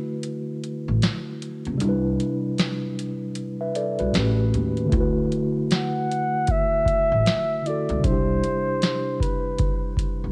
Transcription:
Already playing: tine electric piano D3 A3 E4 F#4 B4
0.23 closed hi-hat
0.64 closed hi-hat
0.88 upright bass A1
1.02 snare, closed hi-hat
1.42 closed hi-hat
1.65 upright bass C#2, closed hi-hat
1.74 tine electric piano C3 G3
1.80 upright bass C2, tine electric piano D4, closed hi-hat
1.85 tine electric piano E4 B4
2.20 closed hi-hat
2.58 snare, closed hi-hat
2.99 closed hi-hat
3.35 closed hi-hat
3.61 tine electric piano B4 E5
3.75 tine electric piano A4 D5, closed hi-hat
3.99 upright bass C2, tine electric piano F#4 B4, closed hi-hat
4.12 upright bass A1, tine electric piano A2 A3 C#4, snare, closed hi-hat
4.17 tine electric piano G4 B4
4.54 upright bass D#2, closed hi-hat
4.77 closed hi-hat
4.85 tine electric piano D3 A3
4.92 upright bass D2, tine electric piano E4, kick, closed hi-hat
4.97 tine electric piano F#4 B4
5.32 closed hi-hat
5.71 flugelhorn F#5, snare, closed hi-hat
6.11 closed hi-hat
6.47 flugelhorn E5, kick, closed hi-hat
6.86 kick, closed hi-hat
7.12 upright bass A1
7.26 snare, closed hi-hat
7.62 tine electric piano D3 A3 E4, closed hi-hat
7.67 tine electric piano F#4 A4, flugelhorn D5
7.89 upright bass C#2, closed hi-hat
7.98 tine electric piano C3 G3
8.04 upright bass C2, tine electric piano D4, flugelhorn C5, kick, closed hi-hat
8.08 tine electric piano E4 G4
8.44 closed hi-hat
8.82 snare, closed hi-hat
9.20 flugelhorn B4, kick, closed hi-hat
9.59 kick, closed hi-hat
9.97 kick, closed hi-hat
10.24 upright bass C2

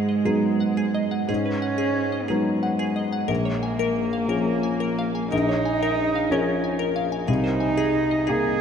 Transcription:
Already playing: felt piano G#2, cello G#3
0.09 synth pluck D#5
0.25 felt piano F#3 B3 D#4, synth pluck G#4
0.60 synth pluck F#5
0.77 synth pluck G#4
0.95 synth pluck D#5
1.11 synth pluck F#5
1.28 felt piano G#2, cello C#4, synth pluck G#4
1.46 synth pluck B4
1.62 synth pluck F#5
1.78 synth pluck G#4
2.12 synth pluck D#5
2.28 felt piano F#3 B3 D#4, cello G#3, synth pluck G#4
2.63 synth pluck F#5
2.79 synth pluck G#4
2.96 synth pluck D#5
3.13 synth pluck F#5
3.28 felt piano A#1, cello A#3, synth pluck A#4
3.45 synth pluck C#5
3.63 synth pluck G#5
3.79 synth pluck A#4
4.13 synth pluck F5
4.28 felt piano F3 C#4 G#4, synth pluck A#4
4.63 synth pluck G#5
4.80 synth pluck A#4
4.99 synth pluck F5
5.15 synth pluck G#5
5.32 felt piano A#1, cello D#4, synth pluck A#4
5.49 synth pluck C#5
5.65 synth pluck G#5
5.83 synth pluck A#4
6.15 synth pluck F5
6.30 felt piano F3 C#4 G#4, cello C#4, synth pluck A#4
6.64 synth pluck G#5
6.79 synth pluck A#4
6.96 synth pluck F5
7.12 synth pluck G#5
7.28 felt piano C2, cello D#4, synth pluck G#4
7.44 synth pluck C5
7.60 synth pluck G#5
7.78 synth pluck G#4
8.11 synth pluck D#5
8.27 felt piano A#3 D#4 G#4, synth pluck G#4, cello G#4

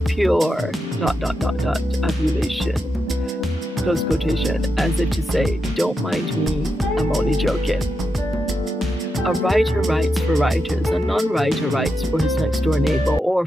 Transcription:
Already playing: analog synth bass D2, tine electric piano F3 C4 D4 A4
0.06 kick, shaker
0.25 high conga
0.41 shaker
0.58 mid tom, shaker
0.71 tine electric piano F3 C4 D4 G4, snare, high conga, shaker
0.91 mid tom, shaker
1.07 analog synth bass A1, kick, low conga, shaker
1.25 high conga, shaker
1.37 tine electric piano G3 C4
1.41 analog synth bass C2, tine electric piano E4 B4, kick, shaker
1.59 mid tom, shaker
1.75 high conga, shaker
1.94 shaker
2.09 snare, shaker
2.27 shaker
2.42 kick, high conga, shaker
2.60 analog synth bass C2, low conga, shaker
2.76 kick, shaker
2.95 high conga
3.07 analog synth bass C2, tine electric piano G3 C4 E4 B4, shaker
3.29 shaker
3.43 analog synth bass E2, snare, high conga, shaker
3.62 shaker
3.75 tine electric piano G3 C4 E4 B4, kick, mid tom, low conga, shaker
3.95 high conga, shaker
4.07 analog synth bass A1, tine electric piano G3 B3, kick
4.12 tine electric piano D4 A4, shaker
4.29 mid tom, shaker
4.44 high conga, shaker
4.63 shaker
4.78 snare, shaker
4.97 shaker
5.12 kick, high conga, shaker
5.29 analog synth bass A1, low conga, shaker
5.45 kick, shaker
5.64 snare, high conga, shaker
5.79 shaker
5.97 mid tom, shaker
6.11 tine electric piano G3 B3 D4 G4, snare, high conga, shaker
6.31 mid tom, shaker
6.46 analog synth bass E1, kick, low conga, shaker
6.65 high conga, shaker
6.77 analog synth bass G1, tine electric piano G3 B3, kick
6.81 tine electric piano F4 A4, nylon-string guitar A4, shaker
6.98 mid tom, shaker
7.14 high conga, shaker
7.33 nylon-string guitar G4, shaker
7.48 nylon-string guitar B4, snare, shaker
7.67 shaker
7.81 kick, high conga, shaker
7.99 analog synth bass G1, low conga, shaker
8.15 nylon-string guitar D4, kick, shaker
8.33 high conga
8.47 analog synth bass G1, tine electric piano G3 B3 F4 A4, shaker
8.67 shaker
8.81 analog synth bass B1, snare, high conga, shaker
9.00 shaker
9.14 tine electric piano G3 B3 F4 A4, nylon-string guitar G4, kick, mid tom, low conga, shaker
9.35 high conga, shaker
9.47 analog synth bass D2, tine electric piano F3 C4, kick, shaker
9.51 tine electric piano D4 A4, nylon-string guitar A4
9.67 mid tom, shaker
9.83 high conga, shaker
10.02 shaker
10.16 nylon-string guitar B4, snare, shaker
10.36 shaker
10.51 kick, high conga, shaker
10.69 analog synth bass D2, low conga, shaker
10.85 nylon-string guitar A4, kick, shaker
11.03 high conga
11.19 shaker
11.36 mid tom, shaker
11.50 tine electric piano F3 C4 D4 G4, snare, high conga, shaker
11.70 mid tom, shaker
11.86 analog synth bass A1, nylon-string guitar B4, kick, low conga, shaker
12.03 high conga, shaker
12.16 analog synth bass C2, tine electric piano G3 C4, kick, shaker
12.21 tine electric piano E4 C5, nylon-string guitar C5
12.37 mid tom, shaker
12.53 high conga, shaker
12.72 shaker
12.87 nylon-string guitar D5, snare, shaker
13.06 shaker

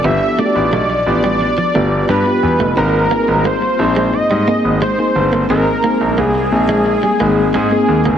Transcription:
0.04 grand piano G1, ambient pad G3 F4 B4, fm electric piano B3 D4 F4 G4, clean electric guitar B3, analog synth lead E5
0.38 clean electric guitar A3, fm electric piano B3 D4 F4 F#4, analog synth lead D5
0.46 fm electric piano G4
0.55 grand piano A1, muted clean electric guitar stroke
0.73 grand piano B1, clean electric guitar A3
0.90 muted clean electric guitar stroke
1.06 grand piano A1, fm electric piano B3 D4 F4 G4
1.24 clean electric guitar G3
1.41 muted clean electric guitar stroke
1.58 clean electric guitar F3
1.74 grand piano G1, clean electric guitar A3, fm electric piano B3 D4 F4 G4
2.09 grand piano G2, clean electric guitar G3, analog synth lead B4
2.25 fm electric piano B3 D4 F4 G4, muted clean electric guitar stroke
2.43 grand piano E2
2.60 grand piano F1, clean electric guitar A3
2.76 grand piano G#1, ambient pad G#3 A#3 C4, fm electric piano A#3 C4 D#4 G#4, clean electric guitar C4, analog synth lead A#4
3.11 fm electric piano A#3 C4 D#4 G#4, clean electric guitar A#3
3.28 grand piano G#1, muted clean electric guitar stroke
3.45 clean electric guitar A#3, analog synth lead C5
3.62 muted clean electric guitar stroke
3.79 grand piano A#1, fm electric piano A#3 C4 D#4 G#4
3.96 clean electric guitar G#3
4.13 grand piano G#2, analog synth lead D#5, muted clean electric guitar stroke
4.30 grand piano G#2, clean electric guitar G3
4.47 fm electric piano A#3 C4 D#4 G#4, clean electric guitar A#3
4.64 grand piano G#1
4.82 clean electric guitar G#3, analog synth lead C5
4.98 fm electric piano A#3 C4 D#4 G#4, muted clean electric guitar stroke
5.15 grand piano G1
5.33 clean electric guitar A#3
5.49 grand piano G#1, fm electric piano A#3 C4 D#4 G#4, clean electric guitar C4, analog synth lead A#4
5.83 fm electric piano A#3 C4 D#4 G#4, clean electric guitar A#3
6.01 grand piano A#1, muted clean electric guitar stroke
6.18 grand piano C2, clean electric guitar A#3, analog synth lead G#4
6.35 muted clean electric guitar stroke
6.52 grand piano A#1, fm electric piano A#3 C4 D#4 G#4
6.69 clean electric guitar G#3
6.86 muted clean electric guitar stroke
7.03 clean electric guitar G3
7.20 grand piano G#1, fm electric piano A#3 C4 D#4 G#4, clean electric guitar A#3
7.54 grand piano G#2, clean electric guitar G#3, analog synth lead G#4
7.71 fm electric piano A#3 C4 D#4 G#4, muted clean electric guitar stroke
7.88 grand piano D#2
8.05 grand piano G1, clean electric guitar A#3

